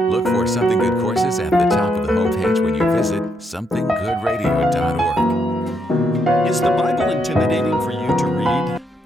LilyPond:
<<
  \new Staff \with { instrumentName = "Upright piano" } { \time 4/4 \key ces \lydian \tempo 4 = 164 <ges ges' ges''>8 <bes, bes' b'>4 <fis fis' fis''>8 <bes, bes' b'>4 <fis fis' fis''>4 | <f f' f''>8 <aes aes' ces''>4 <a a' ces''>8 <fis fis' fis''>8 <a a' b'>4 <fes fes' fes''>8 | r2 r8 dis''8 ges''8 dis''8 | fes''8 f''8 ges''8 aes''8 bes''2 |
r4 <eis' b' cis'' eis''>4 <eis' b' cis'' eis''>4 <fis' cis'' dis'' fis''>4 | <ees' aes' ces'' ees''>4 <bes' bes''>4 <bes' bes''>4 <ces'' f'' aes'' ces'''>4 | }
  \new Staff \with { instrumentName = "Upright piano" } { \clef bass \time 4/4 \key ces \lydian r1 | r1 | <e gis dis'>8 r4. <e gis dis'>8 r4. | <des fes ces'>4. r8 <ges, fes bes>4. r8 |
<ais, b, dis>1 | <aes, ges ces'>2 <des f ces'>2 | }
>>